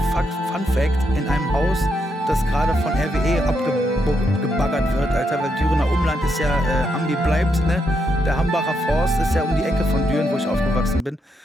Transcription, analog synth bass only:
0.00 0.12 F1 medium
0.16 0.24 F1 loud
0.68 1.05 C2 loud
1.09 1.17 C2 medium
1.29 1.37 G1 loud
1.50 1.58 G1 medium
1.60 1.76 G1 medium
1.81 1.89 G1 loud
2.32 2.70 D1 loud
2.73 2.81 D2 medium
2.94 3.02 G1 loud
3.14 3.22 G1 medium
3.24 3.41 G1 medium
3.45 3.53 G1 loud
3.96 4.27 D1 loud
4.27 4.35 G2 loud
4.58 4.66 F1 loud
4.78 4.87 F1 medium
4.89 5.05 F1 medium
5.09 5.17 F1 loud
5.61 5.98 C2 loud
6.02 6.10 C2 medium
6.22 6.30 F1 loud
6.43 6.51 F1 medium
6.53 6.69 F1 medium
6.74 6.82 F1 loud
7.25 7.63 C2 loud
7.66 7.74 C2 medium
7.87 7.95 G1 loud
8.07 8.15 G1 medium
8.18 8.34 G1 medium
8.38 8.46 G1 loud
8.90 9.27 D1 loud
9.31 9.39 D2 medium
9.51 9.59 G1 loud
9.72 9.80 G1 medium
9.82 9.98 G1 medium
10.03 10.11 G1 loud
10.54 10.91 D1 loud
10.95 11.00 D2 medium

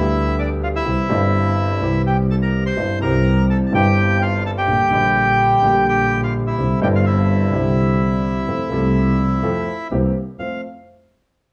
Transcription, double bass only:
0.00 0.81 D2 medium
0.86 1.06 C2 medium
1.09 1.77 G1 medium
1.80 2.72 C2 medium
2.76 2.97 G1 medium
3.00 3.69 C2 loud
3.73 4.63 G1 medium
4.67 4.88 A#1 medium
4.91 5.59 A#1 medium
5.63 6.53 A#1 loud
6.58 6.78 C2 medium
6.82 7.50 G1 loud
7.53 8.43 C2 medium
8.48 8.68 F2 medium
8.71 9.40 C2 medium
9.43 9.63 F2 medium
9.91 10.11 C2 medium
10.39 10.59 F2 medium

